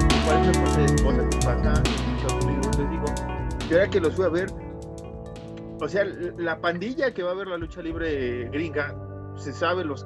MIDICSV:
0, 0, Header, 1, 5, 480
1, 0, Start_track
1, 0, Key_signature, 2, "major"
1, 0, Tempo, 437956
1, 1071, Time_signature, 4, 2, 24, 8
1, 10875, End_track
2, 0, Start_track
2, 0, Title_t, "Ambient pad"
2, 0, Program_c, 0, 92
2, 0, Note_on_c, 0, 50, 92
2, 0, Note_on_c, 0, 57, 88
2, 0, Note_on_c, 0, 64, 80
2, 0, Note_on_c, 0, 66, 82
2, 1070, Note_off_c, 0, 50, 0
2, 1071, Note_off_c, 0, 57, 0
2, 1071, Note_on_c, 0, 47, 91
2, 1498, Note_on_c, 0, 54, 79
2, 1755, Note_on_c, 0, 62, 82
2, 1975, Note_off_c, 0, 64, 0
2, 2618, Note_off_c, 0, 66, 0
2, 4911, Note_off_c, 0, 47, 0
2, 4911, Note_off_c, 0, 54, 0
2, 4912, Note_on_c, 0, 50, 71
2, 4960, Note_on_c, 0, 57, 90
2, 5223, Note_on_c, 0, 66, 69
2, 5453, Note_on_c, 0, 64, 82
2, 5576, Note_off_c, 0, 62, 0
2, 8751, Note_off_c, 0, 50, 0
2, 8751, Note_off_c, 0, 57, 0
2, 8751, Note_off_c, 0, 64, 0
2, 8751, Note_off_c, 0, 66, 0
2, 10875, End_track
3, 0, Start_track
3, 0, Title_t, "Tine electric piano"
3, 0, Program_c, 1, 4
3, 111, Note_on_c, 1, 66, 86
3, 171, Note_off_c, 1, 66, 0
3, 350, Note_on_c, 1, 66, 99
3, 450, Note_off_c, 1, 66, 0
3, 485, Note_on_c, 1, 54, 74
3, 532, Note_off_c, 1, 54, 0
3, 591, Note_on_c, 1, 62, 76
3, 718, Note_off_c, 1, 62, 0
3, 725, Note_on_c, 1, 69, 75
3, 825, Note_off_c, 1, 69, 0
3, 831, Note_on_c, 1, 50, 74
3, 931, Note_off_c, 1, 50, 0
3, 965, Note_on_c, 1, 50, 74
3, 1044, Note_off_c, 1, 50, 0
3, 1205, Note_on_c, 1, 59, 76
3, 1252, Note_off_c, 1, 59, 0
3, 1445, Note_on_c, 1, 66, 73
3, 1524, Note_off_c, 1, 66, 0
3, 1550, Note_on_c, 1, 47, 77
3, 1650, Note_off_c, 1, 47, 0
3, 1791, Note_on_c, 1, 57, 76
3, 1918, Note_off_c, 1, 57, 0
3, 1925, Note_on_c, 1, 50, 73
3, 1972, Note_off_c, 1, 50, 0
3, 2031, Note_on_c, 1, 47, 84
3, 2091, Note_off_c, 1, 47, 0
3, 2271, Note_on_c, 1, 59, 75
3, 2331, Note_off_c, 1, 59, 0
3, 2511, Note_on_c, 1, 66, 80
3, 2611, Note_off_c, 1, 66, 0
3, 2645, Note_on_c, 1, 47, 73
3, 2724, Note_off_c, 1, 47, 0
3, 2885, Note_on_c, 1, 57, 77
3, 2986, Note_off_c, 1, 57, 0
3, 2991, Note_on_c, 1, 50, 78
3, 3051, Note_off_c, 1, 50, 0
3, 3125, Note_on_c, 1, 47, 73
3, 3172, Note_off_c, 1, 47, 0
3, 3365, Note_on_c, 1, 59, 71
3, 3412, Note_off_c, 1, 59, 0
3, 3605, Note_on_c, 1, 66, 78
3, 3684, Note_off_c, 1, 66, 0
3, 3711, Note_on_c, 1, 47, 72
3, 3811, Note_off_c, 1, 47, 0
3, 3951, Note_on_c, 1, 57, 80
3, 4078, Note_off_c, 1, 57, 0
3, 4085, Note_on_c, 1, 50, 75
3, 4132, Note_off_c, 1, 50, 0
3, 4191, Note_on_c, 1, 47, 72
3, 4251, Note_off_c, 1, 47, 0
3, 4431, Note_on_c, 1, 59, 81
3, 4491, Note_off_c, 1, 59, 0
3, 4671, Note_on_c, 1, 66, 71
3, 4771, Note_off_c, 1, 66, 0
3, 4806, Note_on_c, 1, 47, 78
3, 4884, Note_off_c, 1, 47, 0
3, 5046, Note_on_c, 1, 62, 79
3, 5146, Note_off_c, 1, 62, 0
3, 5151, Note_on_c, 1, 54, 76
3, 5211, Note_off_c, 1, 54, 0
3, 5286, Note_on_c, 1, 50, 72
3, 5332, Note_off_c, 1, 50, 0
3, 5525, Note_on_c, 1, 66, 77
3, 5572, Note_off_c, 1, 66, 0
3, 5766, Note_on_c, 1, 74, 77
3, 5844, Note_off_c, 1, 74, 0
3, 5871, Note_on_c, 1, 50, 81
3, 5971, Note_off_c, 1, 50, 0
3, 6111, Note_on_c, 1, 62, 74
3, 6239, Note_off_c, 1, 62, 0
3, 6246, Note_on_c, 1, 54, 73
3, 6293, Note_off_c, 1, 54, 0
3, 6351, Note_on_c, 1, 50, 75
3, 6411, Note_off_c, 1, 50, 0
3, 6592, Note_on_c, 1, 66, 74
3, 6651, Note_off_c, 1, 66, 0
3, 6831, Note_on_c, 1, 74, 79
3, 6931, Note_off_c, 1, 74, 0
3, 6966, Note_on_c, 1, 50, 78
3, 7044, Note_off_c, 1, 50, 0
3, 7206, Note_on_c, 1, 62, 69
3, 7306, Note_off_c, 1, 62, 0
3, 7311, Note_on_c, 1, 54, 77
3, 7371, Note_off_c, 1, 54, 0
3, 7446, Note_on_c, 1, 50, 76
3, 7492, Note_off_c, 1, 50, 0
3, 7686, Note_on_c, 1, 66, 73
3, 7732, Note_off_c, 1, 66, 0
3, 7925, Note_on_c, 1, 74, 74
3, 8004, Note_off_c, 1, 74, 0
3, 8031, Note_on_c, 1, 54, 70
3, 8158, Note_off_c, 1, 54, 0
3, 8166, Note_on_c, 1, 57, 78
3, 8265, Note_off_c, 1, 57, 0
3, 8271, Note_on_c, 1, 54, 75
3, 8371, Note_off_c, 1, 54, 0
3, 8406, Note_on_c, 1, 66, 92
3, 8506, Note_off_c, 1, 66, 0
3, 8512, Note_on_c, 1, 74, 72
3, 8611, Note_off_c, 1, 74, 0
3, 8645, Note_on_c, 1, 62, 75
3, 8692, Note_off_c, 1, 62, 0
3, 10875, End_track
4, 0, Start_track
4, 0, Title_t, "Detuned saw bass"
4, 0, Program_c, 2, 39
4, 0, Note_on_c, 2, 38, 91
4, 1050, Note_off_c, 2, 38, 0
4, 1071, Note_on_c, 2, 35, 87
4, 4889, Note_off_c, 2, 35, 0
4, 4911, Note_on_c, 2, 38, 85
4, 8730, Note_off_c, 2, 38, 0
4, 10875, End_track
5, 0, Start_track
5, 0, Title_t, "Drums"
5, 5, Note_on_c, 9, 36, 113
5, 5, Note_on_c, 9, 42, 37
5, 111, Note_off_c, 9, 42, 0
5, 111, Note_on_c, 9, 38, 122
5, 111, Note_on_c, 9, 42, 77
5, 114, Note_off_c, 9, 36, 0
5, 220, Note_off_c, 9, 38, 0
5, 220, Note_off_c, 9, 42, 0
5, 245, Note_on_c, 9, 42, 16
5, 271, Note_off_c, 9, 42, 0
5, 271, Note_on_c, 9, 42, 20
5, 298, Note_off_c, 9, 42, 0
5, 298, Note_on_c, 9, 42, 24
5, 324, Note_off_c, 9, 42, 0
5, 324, Note_on_c, 9, 42, 28
5, 434, Note_off_c, 9, 42, 0
5, 590, Note_on_c, 9, 42, 73
5, 700, Note_off_c, 9, 42, 0
5, 725, Note_on_c, 9, 42, 17
5, 751, Note_off_c, 9, 42, 0
5, 751, Note_on_c, 9, 42, 21
5, 778, Note_off_c, 9, 42, 0
5, 778, Note_on_c, 9, 42, 26
5, 804, Note_off_c, 9, 42, 0
5, 804, Note_on_c, 9, 42, 30
5, 914, Note_off_c, 9, 42, 0
5, 965, Note_on_c, 9, 42, 51
5, 1070, Note_on_c, 9, 36, 115
5, 1071, Note_off_c, 9, 42, 0
5, 1071, Note_on_c, 9, 42, 71
5, 1180, Note_off_c, 9, 36, 0
5, 1180, Note_off_c, 9, 42, 0
5, 1445, Note_on_c, 9, 42, 50
5, 1550, Note_off_c, 9, 42, 0
5, 1550, Note_on_c, 9, 42, 76
5, 1660, Note_off_c, 9, 42, 0
5, 1791, Note_on_c, 9, 36, 120
5, 1900, Note_off_c, 9, 36, 0
5, 1925, Note_on_c, 9, 36, 96
5, 1925, Note_on_c, 9, 42, 35
5, 1951, Note_off_c, 9, 36, 0
5, 1951, Note_on_c, 9, 36, 82
5, 1995, Note_off_c, 9, 36, 0
5, 1995, Note_on_c, 9, 36, 69
5, 2030, Note_off_c, 9, 42, 0
5, 2030, Note_on_c, 9, 38, 116
5, 2030, Note_on_c, 9, 42, 78
5, 2105, Note_off_c, 9, 36, 0
5, 2140, Note_off_c, 9, 38, 0
5, 2140, Note_off_c, 9, 42, 0
5, 2165, Note_on_c, 9, 42, 35
5, 2275, Note_off_c, 9, 42, 0
5, 2511, Note_on_c, 9, 42, 73
5, 2621, Note_off_c, 9, 42, 0
5, 2645, Note_on_c, 9, 42, 37
5, 2755, Note_off_c, 9, 42, 0
5, 2885, Note_on_c, 9, 42, 48
5, 2991, Note_off_c, 9, 42, 0
5, 2991, Note_on_c, 9, 36, 107
5, 2991, Note_on_c, 9, 42, 71
5, 3100, Note_off_c, 9, 36, 0
5, 3100, Note_off_c, 9, 42, 0
5, 3365, Note_on_c, 9, 42, 47
5, 3471, Note_off_c, 9, 42, 0
5, 3471, Note_on_c, 9, 42, 71
5, 3580, Note_off_c, 9, 42, 0
5, 3711, Note_on_c, 9, 36, 110
5, 3820, Note_off_c, 9, 36, 0
5, 3845, Note_on_c, 9, 36, 99
5, 3845, Note_on_c, 9, 42, 37
5, 3951, Note_off_c, 9, 42, 0
5, 3951, Note_on_c, 9, 38, 109
5, 3951, Note_on_c, 9, 42, 75
5, 3955, Note_off_c, 9, 36, 0
5, 4061, Note_off_c, 9, 38, 0
5, 4061, Note_off_c, 9, 42, 0
5, 4086, Note_on_c, 9, 42, 35
5, 4195, Note_off_c, 9, 42, 0
5, 4431, Note_on_c, 9, 42, 72
5, 4541, Note_off_c, 9, 42, 0
5, 4565, Note_on_c, 9, 42, 35
5, 4675, Note_off_c, 9, 42, 0
5, 4806, Note_on_c, 9, 42, 45
5, 4911, Note_off_c, 9, 42, 0
5, 4911, Note_on_c, 9, 36, 109
5, 4911, Note_on_c, 9, 42, 73
5, 5020, Note_off_c, 9, 36, 0
5, 5021, Note_off_c, 9, 42, 0
5, 5286, Note_on_c, 9, 42, 48
5, 5395, Note_off_c, 9, 42, 0
5, 5459, Note_on_c, 9, 42, 79
5, 5568, Note_off_c, 9, 42, 0
5, 5631, Note_on_c, 9, 36, 115
5, 5740, Note_off_c, 9, 36, 0
5, 5765, Note_on_c, 9, 36, 100
5, 5766, Note_on_c, 9, 42, 36
5, 5872, Note_off_c, 9, 42, 0
5, 5872, Note_on_c, 9, 38, 116
5, 5872, Note_on_c, 9, 42, 75
5, 5875, Note_off_c, 9, 36, 0
5, 5981, Note_off_c, 9, 38, 0
5, 5981, Note_off_c, 9, 42, 0
5, 6006, Note_on_c, 9, 42, 36
5, 6116, Note_off_c, 9, 42, 0
5, 6351, Note_on_c, 9, 42, 74
5, 6460, Note_off_c, 9, 42, 0
5, 6486, Note_on_c, 9, 42, 38
5, 6595, Note_off_c, 9, 42, 0
5, 6726, Note_on_c, 9, 42, 49
5, 6831, Note_on_c, 9, 36, 109
5, 6832, Note_off_c, 9, 42, 0
5, 6832, Note_on_c, 9, 42, 78
5, 6940, Note_off_c, 9, 36, 0
5, 6941, Note_off_c, 9, 42, 0
5, 6966, Note_on_c, 9, 42, 34
5, 7075, Note_off_c, 9, 42, 0
5, 7311, Note_on_c, 9, 42, 78
5, 7421, Note_off_c, 9, 42, 0
5, 7445, Note_on_c, 9, 42, 16
5, 7499, Note_off_c, 9, 42, 0
5, 7499, Note_on_c, 9, 42, 20
5, 7551, Note_off_c, 9, 42, 0
5, 7551, Note_on_c, 9, 36, 112
5, 7551, Note_on_c, 9, 42, 26
5, 7618, Note_off_c, 9, 42, 0
5, 7618, Note_on_c, 9, 42, 31
5, 7660, Note_off_c, 9, 36, 0
5, 7685, Note_off_c, 9, 42, 0
5, 7685, Note_on_c, 9, 36, 104
5, 7685, Note_on_c, 9, 42, 37
5, 7790, Note_off_c, 9, 42, 0
5, 7790, Note_on_c, 9, 38, 115
5, 7790, Note_on_c, 9, 42, 78
5, 7795, Note_off_c, 9, 36, 0
5, 7900, Note_off_c, 9, 38, 0
5, 7900, Note_off_c, 9, 42, 0
5, 8165, Note_on_c, 9, 42, 37
5, 8271, Note_off_c, 9, 42, 0
5, 8271, Note_on_c, 9, 42, 72
5, 8381, Note_off_c, 9, 42, 0
5, 8406, Note_on_c, 9, 42, 38
5, 8515, Note_off_c, 9, 42, 0
5, 8645, Note_on_c, 9, 42, 50
5, 8755, Note_off_c, 9, 42, 0
5, 10875, End_track
0, 0, End_of_file